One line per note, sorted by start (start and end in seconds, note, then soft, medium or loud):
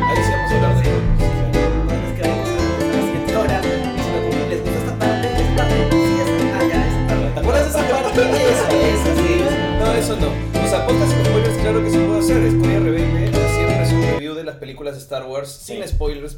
0.00 0.14 A1 medium
0.00 0.17 B5 loud
0.14 0.48 G1 loud
0.14 0.26 E3 medium
0.14 0.26 G3 loud
0.14 0.26 C4 medium
0.14 0.27 E4 loud
0.14 0.27 A4 loud
0.14 0.71 A5 loud
0.49 0.83 B1 medium
0.49 0.70 B2 medium
0.49 0.70 F3 medium
0.49 0.71 A3 medium
0.49 0.71 D4 medium
0.49 0.71 A4 medium
0.49 0.71 B4 medium
0.85 1.18 A1 loud
0.85 0.96 B2 medium
0.85 0.96 F3 medium
0.85 0.96 A3 medium
0.85 0.96 D4 loud
0.85 0.96 A4 loud
0.85 0.96 B4 loud
1.19 1.52 E1 medium
1.19 1.39 E3 medium
1.19 1.39 B3 medium
1.19 1.40 D4 medium
1.19 1.40 G#4 medium
1.19 1.40 B4 medium
1.53 1.87 G#1 loud
1.53 1.65 E3 medium
1.53 1.65 B3 medium
1.53 1.65 D4 medium
1.53 1.65 G#4 loud
1.53 1.65 B4 loud
1.89 2.44 A1 medium
1.89 2.09 E3 medium
1.89 2.09 G3 medium
1.89 2.09 C4 medium
1.89 2.09 E4 medium
1.89 2.09 A4 medium
2.22 2.34 E3 medium
2.22 2.34 G3 medium
2.22 2.34 C4 medium
2.22 2.34 E4 medium
2.22 2.45 G4 loud
2.22 2.35 A4 medium
2.22 2.44 E5 medium
2.42 2.59 F4 medium
2.42 2.58 D5 medium
2.57 3.13 E2 medium
2.57 2.78 E3 medium
2.57 2.78 G3 medium
2.57 2.78 C4 medium
2.57 2.79 E4 loud
2.57 2.79 E4 medium
2.57 2.79 A4 medium
2.57 2.77 C5 medium
2.78 3.28 D4 loud
2.78 3.23 A4 medium
2.93 3.03 E3 medium
2.93 3.03 G3 medium
2.93 3.04 C4 medium
2.93 3.04 E4 medium
2.93 3.04 A4 loud
3.26 3.82 D2 medium
3.26 3.48 D3 medium
3.26 3.48 F3 medium
3.26 3.48 C4 medium
3.26 3.48 D4 medium
3.26 3.47 A4 medium
3.26 3.48 A4 medium
3.48 3.61 B3 medium
3.48 3.61 G4 medium
3.61 3.72 D3 medium
3.61 3.72 F3 medium
3.61 3.73 C4 medium
3.61 3.81 C4 medium
3.61 3.73 D4 medium
3.61 3.81 A4 medium
3.61 3.73 A4 medium
3.84 3.98 B3 medium
3.84 4.00 G4 medium
3.95 4.51 A1 medium
3.95 4.17 D3 medium
3.95 4.17 F3 medium
3.95 4.53 A3 medium
3.95 4.17 C4 medium
3.95 4.17 D4 medium
3.95 4.53 F4 medium
3.95 4.17 A4 medium
4.31 4.42 D3 medium
4.31 4.42 F3 medium
4.31 4.42 C4 medium
4.31 4.42 D4 loud
4.31 4.42 A4 medium
4.65 5.20 A1 medium
4.65 4.86 E3 medium
4.65 4.86 G3 medium
4.65 4.86 C4 medium
4.65 4.86 E4 medium
4.65 4.86 A4 medium
5.00 5.11 E3 medium
5.00 5.11 G3 medium
5.00 5.21 B3 medium
5.00 5.11 C4 medium
5.00 5.11 E4 medium
5.00 5.20 G4 medium
5.00 5.11 A4 medium
5.23 5.35 B3 medium
5.23 5.35 G4 medium
5.33 5.89 E1 medium
5.33 5.55 E3 medium
5.33 5.55 G3 medium
5.33 5.56 C4 medium
5.33 5.56 E4 medium
5.33 5.55 A4 medium
5.33 5.56 A4 medium
5.38 5.57 C4 medium
5.56 5.92 D4 loud
5.56 5.88 A4 medium
5.69 5.80 E3 medium
5.69 5.80 G3 medium
5.69 5.80 C4 loud
5.69 5.80 E4 medium
5.69 5.80 A4 medium
5.90 6.23 E4 loud
5.90 6.22 C5 medium
6.03 6.59 A1 medium
6.03 6.24 E3 medium
6.03 6.25 G3 medium
6.03 6.25 C4 medium
6.03 6.25 E4 medium
6.03 6.25 A4 medium
6.25 6.40 D4 medium
6.25 6.38 B4 medium
6.38 6.49 E3 medium
6.38 6.49 G3 medium
6.38 6.49 C4 medium
6.38 6.61 C4 medium
6.38 6.50 E4 medium
6.38 6.50 A4 medium
6.38 6.59 A4 medium
6.59 6.65 E4 medium
6.59 6.66 C5 medium
6.73 7.29 E1 medium
6.73 6.94 E3 medium
6.73 6.94 G3 medium
6.73 6.94 C4 medium
6.73 7.25 C4 medium
6.73 6.94 E4 medium
6.73 7.25 A4 medium
6.73 6.94 A4 medium
7.08 7.19 E3 medium
7.08 7.19 G3 medium
7.08 7.19 C4 medium
7.08 7.19 E4 medium
7.08 7.20 A4 medium
7.41 7.97 D2 medium
7.41 7.63 D3 medium
7.41 7.63 F3 medium
7.41 7.63 C4 medium
7.41 7.63 D4 medium
7.41 7.63 A4 medium
7.77 7.88 D3 medium
7.77 7.88 F3 medium
7.77 8.14 B3 medium
7.77 7.88 C4 medium
7.77 7.88 D4 medium
7.77 8.10 F4 medium
7.77 7.89 A4 loud
8.11 8.67 A1 medium
8.11 8.32 D3 medium
8.11 8.32 F3 medium
8.11 8.32 C4 medium
8.11 8.33 C4 medium
8.11 8.32 D4 medium
8.11 8.33 A4 medium
8.11 8.32 A4 medium
8.33 8.67 D4 medium
8.33 8.65 A4 medium
8.46 8.57 D3 medium
8.46 8.57 F3 medium
8.46 8.58 C4 medium
8.46 8.58 D4 medium
8.46 8.58 A4 loud
8.69 9.01 E4 loud
8.69 9.01 C5 medium
8.81 9.37 D2 medium
8.81 9.01 D3 medium
8.81 9.02 F3 medium
8.81 9.02 C4 medium
8.81 9.02 D4 medium
8.81 9.02 A4 medium
9.04 9.10 D4 medium
9.04 9.10 B4 medium
9.15 9.27 D3 medium
9.15 9.26 F3 medium
9.15 9.27 C4 medium
9.15 9.27 D4 medium
9.15 9.39 F4 loud
9.15 9.27 A4 medium
9.15 9.36 D5 medium
9.39 10.03 D4 medium
9.39 10.04 A4 medium
9.50 10.06 A1 medium
9.50 9.71 D3 medium
9.50 9.71 F3 medium
9.50 9.71 C4 medium
9.50 9.71 D4 medium
9.50 9.72 A4 medium
9.85 9.96 D3 medium
9.85 9.96 F3 medium
9.85 9.96 C4 medium
9.85 9.96 D4 medium
9.85 9.96 A4 loud
10.19 10.75 A1 medium
10.19 10.40 E3 medium
10.19 10.40 G3 medium
10.19 10.41 C4 medium
10.19 10.41 E4 medium
10.19 10.41 A4 medium
10.54 10.66 E3 medium
10.54 10.66 G3 medium
10.54 10.66 C4 medium
10.54 10.66 E4 medium
10.54 10.88 G4 loud
10.54 10.66 A4 loud
10.54 10.87 E5 medium
10.88 11.44 E1 medium
10.88 11.10 E3 medium
10.88 11.10 G3 medium
10.88 11.10 C4 medium
10.88 11.08 E4 medium
10.88 11.10 E4 medium
10.88 11.10 A4 medium
10.88 11.08 C5 medium
11.10 11.24 D4 medium
11.10 11.23 B4 medium
11.23 11.35 E3 medium
11.23 11.35 G3 medium
11.23 11.35 C4 medium
11.23 11.45 D4 medium
11.23 11.35 E4 medium
11.23 11.43 A4 medium
11.23 11.35 A4 loud
11.43 12.80 E4 medium
11.43 12.79 C5 medium
11.58 12.14 A1 medium
11.58 11.79 E3 medium
11.58 11.79 G3 medium
11.58 11.79 C4 medium
11.58 11.80 E4 medium
11.58 11.80 A4 medium
11.93 12.04 E3 medium
11.93 12.04 G3 medium
11.93 12.05 C4 medium
11.93 12.05 E4 medium
11.93 12.05 A4 medium
12.29 12.84 E1 medium
12.29 12.49 E3 medium
12.29 12.49 G3 medium
12.29 12.49 C4 medium
12.29 12.49 E4 medium
12.29 12.49 A4 medium
12.64 12.74 E3 medium
12.64 12.74 G3 medium
12.64 12.74 C4 medium
12.64 12.75 E4 medium
12.64 12.75 A4 medium
12.97 13.25 E1 medium
12.97 13.19 E3 medium
12.97 13.19 B3 medium
12.97 13.19 D4 medium
12.97 13.19 G#4 medium
12.97 13.19 B4 medium
13.33 13.62 G#1 medium
13.33 13.43 E3 medium
13.33 13.44 B3 medium
13.33 13.44 D4 medium
13.33 13.44 G#4 medium
13.33 13.69 G#4 loud
13.33 13.44 B4 medium
13.33 13.66 E5 medium
13.67 13.97 B1 medium
13.67 13.88 E3 medium
13.67 13.88 B3 medium
13.67 13.88 D4 medium
13.67 13.75 G4 medium
13.67 13.88 G#4 medium
13.67 13.88 B4 medium
13.67 13.83 E5 medium
13.89 14.19 E4 medium
13.89 14.19 B4 medium
14.02 14.19 C2 medium
14.02 14.13 E3 medium
14.02 14.13 B3 medium
14.02 14.13 D4 medium
14.02 14.13 G#4 loud
14.02 14.13 B4 loud